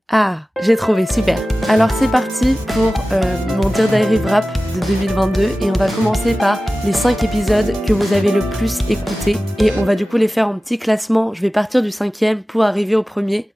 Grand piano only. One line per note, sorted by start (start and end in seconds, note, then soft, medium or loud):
0.56 0.84 C5 medium
0.83 1.11 E5 medium
1.09 1.37 D5 medium
1.36 1.61 C5 medium
1.62 1.90 C5 medium
1.89 2.17 A4 medium
2.16 2.71 C5 medium
2.69 2.96 E5 loud
2.95 3.01 G5 medium
3.21 3.49 F5 loud
3.48 3.54 E5 medium
3.74 4.02 E5 medium
4.00 4.29 C5 medium
4.27 5.10 E5 medium
5.07 5.32 D5 medium
5.34 5.84 D5 medium
6.13 6.41 F5 medium
6.40 6.68 G5 loud
6.66 6.94 F5 medium
6.93 7.18 D5 medium
7.19 8.22 F5 loud
8.26 9.29 D5 medium
9.60 9.85 C5 medium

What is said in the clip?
Ah, j'ai trouvé, super. Alors c'est parti pour euh, mon tir Diary Wrap de 2022 et on va commencer par les 5 épisodes que vous avez le plus écoutés et on va du coup les faire en petit classement. Je vais partir du cinquième pour arriver au premier.